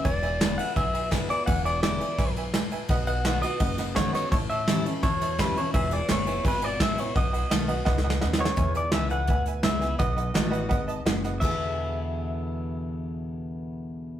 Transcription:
<<
  \new Staff \with { instrumentName = "Honky-tonk piano" } { \time 4/4 \key e \mixolydian \tempo 4 = 169 <b' e'' gis''>8 <b' e'' gis''>8 <b' e'' gis''>8 <b' e'' gis''>8 <b' e'' gis''>8 <b' e'' gis''>8 <b' e'' gis''>8 <b' e'' gis''>8 | <b' e'' gis''>8 <b' e'' gis''>8 <b' e'' gis''>8 <b' e'' gis''>8 <b' e'' gis''>8 <b' e'' gis''>8 <b' e'' gis''>8 <b' e'' gis''>8 | <b' dis'' fis''>8 <b' dis'' fis''>8 <b' dis'' fis''>8 <b' dis'' fis''>8 <b' dis'' fis''>8 <b' dis'' fis''>8 <b' dis'' fis''>8 <b' dis'' fis''>8 | <cis'' e'' a''>8 <cis'' e'' a''>8 <cis'' e'' a''>8 <cis'' e'' a''>8 <cis'' e'' a''>8 <cis'' e'' a''>8 <cis'' e'' a''>8 <cis'' e'' a''>8 |
<b' e'' gis''>8 <b' e'' gis''>8 <b' e'' gis''>8 <b' e'' gis''>8 <b' e'' gis''>8 <b' e'' gis''>8 <b' e'' gis''>8 <b' e'' gis''>8 | <b' dis'' fis''>8 <b' dis'' fis''>8 <b' dis'' fis''>8 <b' dis'' fis''>8 <b' dis'' fis''>8 <b' dis'' fis''>8 <b' dis'' fis''>8 <b' dis'' fis''>8 | <b' e'' gis''>8 <b' e'' gis''>8 <b' e'' gis''>8 <b' e'' gis''>8 <b' e'' gis''>8 <b' e'' gis''>8 <b' e'' gis''>8 <b' e'' gis''>8 | <b' dis'' fis''>8 <b' dis'' fis''>8 <b' dis'' fis''>8 <b' dis'' fis''>8 <b' dis'' fis''>8 <b' dis'' a''>8 <b' dis'' fis''>8 <b' dis'' fis''>8 |
<b' e'' gis''>1~ | <b' e'' gis''>1 | }
  \new Staff \with { instrumentName = "Clean electric guitar" } { \time 4/4 \key e \mixolydian d''4. fis''8 e''4 r8 d''8 | fis''8 d''8 d''4. r4. | r8 fis''4 dis''4 r8 cis''8 cis''8 | cis''8 e''4 r8 cis''4 b'8 cis''8 |
e''8 d''8 cis''4 b'8 d''8 e''8 cis''8 | dis''2. r8 cis''8~ | cis''8 d''8 e''8 fis''4 r8 e''4 | dis''2. r4 |
e''1~ | e''1 | }
  \new Staff \with { instrumentName = "Steel-string acoustic guitar" } { \time 4/4 \key e \mixolydian << { r4 <d gis b e'>8 <b e'>8 r4 <d gis b e'>8 <b e'>8 | r4 <d gis b e'>8 <b e'>8 r2 | r4 <dis a b fis'>8 <b fis'>8 r4 <dis a b fis'>8 <b fis'>8 | r4 <e g cis' e'>8 <cis' e'>8 r4 <e g cis' e'>8 <cis' e'>8 |
r4 <d gis b e'>8 <b e'>8 r4 <d gis b e'>8 <b e'>8 | r4 <dis a b fis'>8 <b fis'>8 r2 | r4 <d gis b e'>8 <b e'>8 r4 <d gis b e'>8 <b e'>8 | r4 <dis a b fis'>8 <b fis'>8 r2 |
<e, b, d gis b e'>1~ | <e, b, d gis b e'>1 | } \\ { e,2 b,2 | e,2 gis,4 a,4 | b,2 fis,2 | a,2 e,2 |
e,2 b,2 | b,2 gis,4 fis,4 | e,2 b,2 | b,2 gis,4 fis,4 |
r1 | r1 | } >> }
  \new Staff \with { instrumentName = "Upright bass" } { \clef bass \time 4/4 \key e \mixolydian e,,2 b,,2 | e,,2 b,,2 | b,,2 fis,,2 | a,,2 e,2 |
e,,4 fis,,4 gis,,4 a,,4 | b,,4 b,,4 cis,4 dis,4 | e,4 cis,4 d,4 cis,4 | b,,4 a,,4 gis,,4 fis,,4 |
e,1~ | e,1 | }
  \new DrumStaff \with { instrumentName = "Drums" } \drummode { \time 4/4 <bd cymr>8 cymr8 <cymr sn>8 cymr8 <bd cymr>8 cymr8 <bd cymr sn>8 cymr8 | <bd cymr>8 cymr8 <cymr sn>8 cymr8 <bd cymr sn>8 cymr8 <cymr sn>8 cymr8 | <bd cymr>8 cymr8 <cymr sn>8 cymr8 <bd cymr sn>8 <cymr sn>8 <bd cymr sn>8 <cymr sn>8 | <bd cymr>8 cymr8 <cymr sn>8 cymr8 <bd cymr sn>8 <cymr sn>8 <bd cymr sn>8 cymr8 |
<bd cymr>8 cymr8 <cymr sn>8 cymr8 <bd cymr>8 cymr8 <bd cymr sn>8 cymr8 | <bd cymr>8 cymr8 <cymr sn>8 cymr8 \tuplet 3/2 { <bd sn>8 sn8 sn8 sn8 sn8 sn8 } | <hh bd>8 hh8 <hh sn>8 hh8 <hh bd>8 hh8 <hh sn>8 <hh sn>8 | <hh bd>8 hh8 <hh sn>8 hh8 <hh bd>8 hh8 <hh sn>8 <hh sn>8 |
<cymc bd>4 r4 r4 r4 | r4 r4 r4 r4 | }
>>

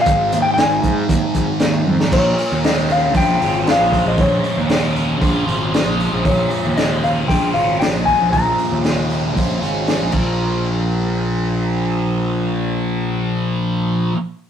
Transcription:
<<
  \new Staff \with { instrumentName = "Electric slide guitar" } { \time 4/4 \key bes \minor \tempo 4 = 116 f''8. g''16 aes''2 r4 | des''4 ees''8 f''8 g''4 f''8. ees''16 | des''4 r2. | des''4 ees''8 f''8 g''8 f''8 g''8 aes''8 |
bes''2. r4 | r1 | r1 | }
  \new Staff \with { instrumentName = "Distorted electric guitar" } { \clef bass \time 4/4 \key bes \minor <aes, ees aes>1 | bes,4 aes8 des'8 f'8 des'8 aes8 f8 | bes,4 aes8 des'8 f'8 des'8 aes8 f8 | bes,4 aes8 des'8 f'8 des'8 aes8 f8 |
bes,4 aes8 des'8 f'8 des'8 aes8 <bes, f bes>8~ | <bes, f bes>1~ | <bes, f bes>1 | }
  \new Staff \with { instrumentName = "Picked electric bass" } { \clef bass \time 4/4 \key bes \minor aes,,8 ees,16 r16 aes,,8 aes,8 ees,16 r16 aes,,16 r16 ees,8 f,16 r16 | bes,,8 r16 ees,4~ ees,16 bes,,8 aes,,8. bes,,8 bes,,16 | bes,,8 r16 ees,4~ ees,16 bes,,8 aes,,8. bes,,8 bes,,16 | bes,,8 r16 ees,4~ ees,16 bes,,8 aes,,8. bes,,8 bes,,16 |
bes,,8 r16 ees,4~ ees,16 bes,,8 aes,,8. bes,,16 bes,,8~ | bes,,1~ | bes,,1 | }
  \new DrumStaff \with { instrumentName = "Drums" } \drummode { \time 4/4 <hh bd>8 hh8 <hh sn>8 <hh bd>8 <hh bd>8 <hh bd>8 <hh sn>8 tommh16 sn16 | <cymc bd>8 hho8 <hho sn>8 hho8 <hho bd>8 hho8 <hho sn>8 <hho bd>8 | <hho bd>8 hho8 <hho sn>8 hho8 <hho bd>8 hho8 <hho sn>8 hho8 | <hho bd>8 hho8 <hho sn>8 hho8 <hho bd>8 hho8 <hho sn>8 <hho bd>8 |
<hho bd>8 hho8 <hho sn>8 hho8 <hho bd>8 hho8 <hho sn>8 <cymc bd>8 | r4 r4 r4 r4 | r4 r4 r4 r4 | }
>>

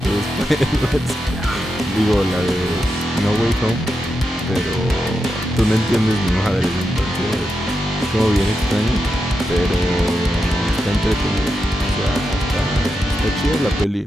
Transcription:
<<
  \new Staff \with { instrumentName = "Distorted electric guitar" } { \clef bass \time 4/4 \key e \minor \tempo 4 = 174 <e, b, e>4 <g, d g>4 <b, fis b>8 <e, b,>8 <e, b, e>8 <e, b,>8 | <f, c f>4 <e, b, e>4 <g, d g>4 <e, b, e>4 | <e, b, e>4 <g, d g>4 <b, fis b>8 <e, b,>8 <e, b, e>8 <e, b,>8 | <f, c f>8 <e, b,>8 <a, e a>8 <e, b,>8 <e, b, e>8 <e, b,>8 <g, d g>8 <e, b,>8 |
<e, b, e>4 <g, d g>4 <b, fis b>8 <e, b,>8 <e, b, e>8 <e, b,>8 | <f, c f>4 <e, b, e>4 <g, d g>4 <e, b, e>4 | <e, b, e>2 <e, b, e>2 | <a, e a>2 <a, e a>2 |
<g, d g>2 <g, d g>2 | <d a d'>2 <d a d'>2 | }
  \new Staff \with { instrumentName = "Picked electric bass" } { \clef bass \time 4/4 \key e \minor e,,4 g,,4 b,,8 e,,8 e,,8 e,,8 | f,,4 e,,4 g,,4 e,,4 | e,,4 g,,4 b,,8 e,,8 e,,8 e,,8 | f,,8 e,,8 a,,8 e,,8 e,,8 e,,8 g,,8 e,,8 |
e,,4 g,,4 b,,8 e,,8 e,,8 e,,8 | f,,4 e,,4 g,,4 e,,4 | e,,8 e,,8 e,,8 e,,8 e,,8 e,,8 e,,8 gis,,8 | a,,8 a,,8 a,8 a,,8 a,,8 a,,8 a,,8 a,,8 |
g,,8 g,,8 g,,8 g,,8 g,,8 g,,8 g,,8 e,,8 | fis,,8 fis,,8 fis,8 fis,,8 fis,,8 fis,,8 fis,,8 fis,,8 | }
  \new DrumStaff \with { instrumentName = "Drums" } \drummode { \time 4/4 <hho bd>8 hho8 <hho sn>8 hho8 <hho bd>8 <hho bd>8 <hho sn>8 <hho bd>8 | <hho bd>8 hho8 <hho sn>8 hho8 <hho bd>8 hho8 <hho sn>8 hho8 | <cymc bd>8 cymr8 <cymr sn>8 cymr8 <bd cymr>8 cymr8 <cymr sn>8 cymr8 | <bd cymr>8 cymr8 <cymr sn>8 cymr8 <bd cymr>8 cymr8 <cymr sn>8 cymr8 |
<cymc bd>8 cymr8 <cymr sn>8 cymr8 <bd cymr>8 cymr8 <cymr sn>8 cymr8 | <bd cymr>8 cymr8 <cymr sn>8 cymr8 sn4 sn8 sn8 | <cymc bd>16 bd8 bd16 <cymc sn>8 bd16 bd16 <cymc bd>16 bd8 bd16 <cymc sn>8 bd16 bd16 | <cymc bd>16 bd8 bd16 <cymc sn>8 bd16 bd16 <cymc bd>16 bd8 bd16 <cymc sn>8 bd16 bd16 |
<cymc bd>16 bd8 bd16 <cymc sn>8 bd16 bd16 <cymc bd>16 bd8 bd16 <cymc sn>8 bd16 bd16 | <cymc bd>16 bd8 bd16 <cymc sn>8 bd16 bd16 <cymc bd>16 bd8 bd16 <cymc sn>8 bd16 bd16 | }
>>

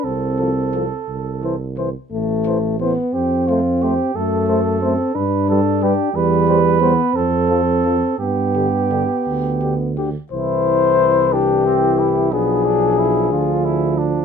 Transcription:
<<
  \new Staff \with { instrumentName = "Trumpet" } { \time 6/8 \key c \mixolydian \tempo 4. = 59 r8 a'8 a'8 r8 c''8 c''8 | \key c \major r8 c''8 c''8 r8 c''8 c''8 | r8 c''8 c''8 r8 b'8 b'8 | r8 c''8 c''8 r8 a'8 a'8 |
r8 g'8 g'8 r8 g'8 g'8 | c''4. g'4. | gis'2~ gis'8 r8 | }
  \new Staff \with { instrumentName = "Flugelhorn" } { \time 6/8 \key c \mixolydian a'2~ a'16 r8. | \key c \major r4. g'8 f'8 g'8 | a'4. b'8 a'8 g'8 | b'4. a'4. |
g'2~ g'16 r8. | e'4. d'8 c'8 e'8 | b8 d'8 e'8 f'8 e'8 d'8 | }
  \new Staff \with { instrumentName = "French horn" } { \time 6/8 \key c \mixolydian c'4. r4. | \key c \major a4 b8 c'4. | a4 c'8 d'4. | g4 b8 c'4. |
b2~ b8 r8 | e'4. e'4. | d'2. | }
  \new Staff \with { instrumentName = "Trombone" } { \clef bass \time 6/8 \key c \mixolydian r8 f8 f8 r8 e8 e8 | \key c \major r8 e8 e8 r8 a8 a8 | r8 a8 a8 r8 g8 g8 | r8 g8 g8 r8 f8 f8 |
r8 d8 d8 r8 d8 d8 | e4. e4. | f2. | }
  \new Staff \with { instrumentName = "Tuba" } { \clef bass \time 6/8 \key c \mixolydian c,4. c,4. | \key c \major a,,4. f,4. | fis,4. g,4. | e,4. f,4. |
g,4. d,4. | c,2. | b,,4. d,4. | }
>>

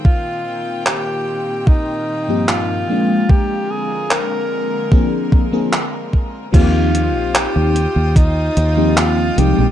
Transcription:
<<
  \new Staff \with { instrumentName = "Alto saxophone" } { \time 4/4 \key ees \major \tempo 4 = 74 f'4 g'4 ees'4 f'4 | g'8 aes'8 bes'4. r4. | f'4 g'4 ees'4 f'8 g'8 | }
  \new Staff \with { instrumentName = "String section" } { \time 4/4 \key ees \major << { <bes, ees bes g''>1 | <d aes bes'>1 | <f' ees'''>1 | } \\ { <c' f'>1~ | <c' f'>1 | <c'' g''>1 | } >> }
  \new Staff \with { instrumentName = "FM electric piano" } { \time 4/4 \key ees \major r2 r8. <g, f bes c' ees' g'>8. <f aes bes c' d'>8~ | <f aes bes c' d'>2 <f bes c' d' aes'>8. <f bes c' d' aes'>16 r4 | <f bes c' ees' g'>4. r4 r16 <f bes c' ees' g'>8. <f aes c' ees' g''>8 | }
  \new Staff \with { instrumentName = "Fingered electric bass" } { \clef bass \time 4/4 \key ees \major r1 | r1 | ees,8. bes,,8 ees,8 ees,8. ees,4 c,16 bes,,16 | }
  \new DrumStaff \with { instrumentName = "Drums" } \drummode { \time 4/4 bd4 hc4 bd4 hc4 | bd4 hc4 bd8 bd8 hc8 bd8 | <cymc hh bd>8 hh8 <hc hh>8 hh8 <hh bd>8 hh8 <hc hh>8 hh8 | }
>>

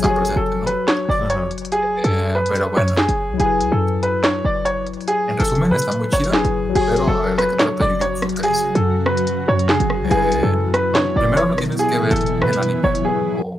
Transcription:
<<
  \new Staff \with { instrumentName = "Upright piano" } { \time 4/4 \key fis \minor \tempo 4 = 143 gis'8. a'8. b'8 cis''8 d''8 cis''8 r8 | gis'8. a'8. b'4 cis''8 gis'4 | gis'8. a'8. b'8 cis''8 d''8 cis''8 r8 | gis'8. a'8. b'4 cis''8 gis'4 |
gis'8. a'8. b'8 cis''8 d''8 cis''8 r8 | gis'8. a'8. b'4 cis''8 gis'4 | gis'8. a'8. b'8 cis''8 d''8 cis''8 r8 | gis'8. a'8. b'4 cis''8 gis'4 | }
  \new Staff \with { instrumentName = "Tine electric piano" } { \time 4/4 \key fis \minor <fis fis' cis''>1~ | <fis fis' cis''>1 | <fis e' b'>1~ | <fis e' b'>2. <fis e' gis' b'>4 |
<fis fis' cis''>1~ | <fis fis' cis''>1 | <fis e' b'>1~ | <fis e' b'>2. <fis e' gis' b'>4 | }
  \new Staff \with { instrumentName = "Ambient pad" } { \clef bass \time 4/4 \key fis \minor r1 | r1 | r1 | r1 |
<cis fis fis'>1~ | <cis fis fis'>1 | <b, e b e'>1~ | <b, e b e'>1 | }
  \new Staff \with { instrumentName = "808-style bass" } { \clef bass \time 4/4 \key fis \minor fis,,8 a,,16 fis,,4 r8. fis,,4.~ | fis,,8. fis,4.~ fis,16 fis,8. fis,,8 cis,16 | fis,,8 cis,16 fis,4.~ fis,16 fis,,4~ fis,,16 r16 | r8. fis,,8. cis16 r8. fis,,8. fis,,8 a,,16 |
fis,,8 a,,16 fis,,4 r8. fis,,4.~ | fis,,8. fis,4.~ fis,16 fis,8. fis,,8 cis,16 | fis,,8 cis,16 fis,4.~ fis,16 fis,,4~ fis,,16 r16 | r8. fis,,8. cis16 r8. fis,,8 r4 | }
  \new DrumStaff \with { instrumentName = "Drums" } \drummode { \time 4/4 hh8 hh8 r8 hh8 <hc hh sn>4 \tuplet 3/2 { hh16 r16 r16 hh16 hh16 hh16 } | hh8. hh16 r8. hh16 hh8. hh16 <hc sn>16 hh8. | hh8 hh8 r8 hh8 <hc hh sn>4 \tuplet 3/2 { hh16 r16 r16 hh16 hh16 hh16 } | hh8. hh32 hh32 hh32 hh8 r32 hh16 hh8. hh16 <hc sn>16 hh8. |
<cymc hh>8 hh8 r8 <hh ss>8 <hc hh sn>4 \tuplet 3/2 { hh16 r16 r16 <hh ss>16 hh16 hh16 } | hh8. hh16 r8 ss16 hh16 hh8. hh16 <hc sn>16 hh16 ss8 | hh8 hh8 r8 <hh ss>8 <hc hh sn>4 \tuplet 3/2 { hh16 r16 r16 <hh ss>16 hh16 hh16 } | hh8. hh32 hh32 hh32 hh16. ss16 hh16 hh8. hh16 r4 | }
>>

